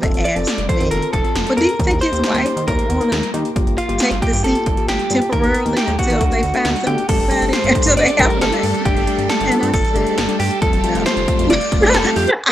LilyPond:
<<
  \new Staff \with { instrumentName = "Clean electric guitar" } { \time 4/4 \key g \minor \tempo 4 = 136 r8 d''4 c''8 bes'8 a'4 bes'8~ | bes'8 c''4. bes'4. r8 | r8 f'4 g'8 a'4 g'4 | bes'4 g'8 fis'2 g'8 |
a'4 c''4 d''8 bes'8 a'4 | g'4 a'4 a'4. g'8 | a'4 c''4 d''4 a'8 g'8 | }
  \new Staff \with { instrumentName = "String machine" } { \time 4/4 \key g \minor r1 | r1 | r1 | r1 |
<g d' a'>1~ | <g d' a'>1 | <a f' g'>1 | }
  \new Staff \with { instrumentName = "Tine electric piano" } { \time 4/4 \key g \minor <c' f' a'>8 r16 <c' f' a'>8 r16 <c' f' a'>16 r16 <c' f' a'>8 r16 <c' f' a'>8 r16 <c' f' a'>16 r16 | <bes ees' g'>8 r16 <bes ees' g'>8 r16 <bes ees' g'>16 r16 <bes ees' g'>8 r16 <bes ees' bes'>8 r16 <bes ees' g'>16 r16 | <bes f' g'>8 r16 <bes f' g'>8 r16 <bes f' g'>16 r16 <bes f' g'>8 r16 <bes f' g'>8 r16 <bes f' g'>16 r16 | <bes ees' g'>8 r16 <bes ees' g'>8 r16 <bes ees' g'>16 r16 <a d' fis'>8 r16 <a d' fis'>8 r16 <a d' fis'>16 r16 |
<g a d' g'>16 r16 <g a d' g'>8. r16 <g a d' g'>8. r16 <g a d' g'>8 r16 <g a d' g'>8 r16 | <g a d' g'>16 r16 <g a d' g'>8. r16 <g a d' f'>8. r16 <g a d' g'>8 r16 <g a d' g'>8 r16 | <g a c' f'>16 r16 <g a c' f'>8. r16 <g a c' f'>8. r16 <g a c' f'>8 r16 <g a c' f'>8 r16 | }
  \new Staff \with { instrumentName = "Analog synth bass" } { \clef bass \time 4/4 \key g \minor f,,16 f,,16 r16 f,,16 r16 f,,16 r16 f,16 f,,16 r16 f,,16 r16 f,,16 r16 f,16 r16 | ees,16 ees,16 r16 ees,16 r16 ees,16 r16 ees16 ees,16 r16 ees,16 r16 ees,16 r16 ees16 r16 | g,,16 g,,16 r16 g,,16 r16 g,,16 r16 g,16 g,,16 r16 g,,16 r16 g,,16 r16 g,16 r16 | ees,16 ees,16 r16 ees,16 r16 ees,16 r16 ees16 d,16 r16 d,16 r16 d,16 r16 d16 r16 |
g,,16 g,,16 r16 g,,16 r16 g,,16 r16 g,16 g,,16 r16 g,,16 r16 g,,16 r16 g,16 r16 | g,,16 g,,16 r16 g,,16 r16 g,,16 r16 g,16 g,,16 r16 g,,16 r16 g,,16 r16 g,16 r16 | f,,16 f,,16 r16 f,,16 r16 f,,16 r16 f,16 f,,16 r16 f,,16 r16 f,,16 r16 f,16 r16 | }
  \new DrumStaff \with { instrumentName = "Drums" } \drummode { \time 4/4 <hh bd>16 hh16 hh16 hh16 <hh sn>16 hh16 <hh bd>16 hh16 hh16 hh16 <hh bd>16 hh16 <hh sn>16 hh16 hh16 hh16 | <hh bd>16 hh16 hh16 hh16 <hh sn>16 hh16 hh16 hh16 <hh bd>16 hh16 hh16 hh16 <hh sn>16 hh16 hh16 hh16 | <hh bd>16 hh16 hh16 hh16 <hh sn>16 hh16 <hh bd>16 hh16 hh16 hh16 <hh bd>16 hh16 <hh sn>16 hh16 hh16 hh16 | <hh bd>16 hh16 hh16 hh16 <hh sn>16 hh16 <hh bd>16 hh16 <hh bd>16 hh16 hh16 hh16 <hh sn>16 hh16 hh16 hh16 |
<cymc hh bd>16 hh16 hh16 hh16 <hh sn>16 hh16 <hh bd>16 hh16 hh16 hh16 <hh bd>16 hh16 <hh sn>16 hh16 hho16 hh16 | <hh bd>16 hh16 hh16 hh16 <hh sn>16 hh16 hh16 hh16 <hh bd>16 hh16 hh16 hh16 <hh sn>16 hh16 hho16 hh16 | <hh bd>16 hh16 hh16 hh16 <hh sn>16 hh16 <hh bd>16 hh16 hh16 hh16 <hh bd>16 hh16 <hh sn>16 hh16 hho16 hh16 | }
>>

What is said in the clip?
that asked me, "Well, do you think his wife would want to take the seat temporarily until they find somebody until they have an election?" And I said, "No."